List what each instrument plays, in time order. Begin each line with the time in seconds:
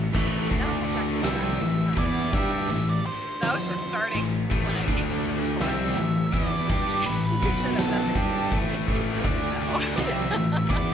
Already playing: picked electric bass A1
0.14 picked electric bass A1, distorted electric guitar A2 E3 A3, kick, crash
0.49 picked electric bass D2, distorted electric guitar D3 A3 D4, kick, ride
0.88 ride
1.22 picked electric bass C2, distorted electric guitar C3 G3 C4, lead electric guitar E5, snare, ride
1.60 picked electric bass A1, distorted electric guitar A2 E3, ride
1.96 picked electric bass E2, distorted electric guitar E3 B3 E4, lead electric guitar D5, kick, ride
2.32 picked electric bass G2, distorted electric guitar G3 D4 G4, lead electric guitar E5, kick, ride
2.69 picked electric bass A1, distorted electric guitar A2 E3, ride
2.90 lead electric guitar D5
3.06 lead electric guitar C5, ride
3.43 lead electric guitar C5, snare, ride
3.78 ride
4.15 picked electric bass A1, distorted electric guitar A2 E3, ride
4.50 picked electric bass A1, distorted electric guitar A2 E3 A3, kick, crash
4.87 picked electric bass D2, distorted electric guitar D3 A3 D4, kick, ride
5.25 ride
5.60 picked electric bass C2, distorted electric guitar C3 G3 C4, lead electric guitar E5, snare, ride
5.96 picked electric bass A1, distorted electric guitar A2 E3, ride
6.33 picked electric bass E2, distorted electric guitar E3 B3 E4, lead electric guitar D5, kick, ride
6.69 picked electric bass G2, distorted electric guitar G3 D4 G4, kick, ride
7.06 picked electric bass A1, distorted electric guitar A2 E3, lead electric guitar B4, ride
7.42 picked electric bass B1, distorted electric guitar B2 F#3 B3, kick, ride
7.79 lead electric guitar A4, snare, ride
8.15 picked electric bass G2, distorted electric guitar G3 D4 G4, kick, ride
8.52 picked electric bass A1, distorted electric guitar A2 E3 A3, kick, ride
8.87 picked electric bass A1, distorted electric guitar A2 E3 A3, kick, crash
9.24 picked electric bass D2, distorted electric guitar D3 A3 D4, kick, ride
9.61 ride
9.96 picked electric bass C2, distorted electric guitar C3 G3 C4, lead electric guitar E5, snare, ride
10.33 picked electric bass A1, distorted electric guitar A2 E3, ride
10.69 picked electric bass E2, distorted electric guitar E3 B3 E4, lead electric guitar D5, kick, ride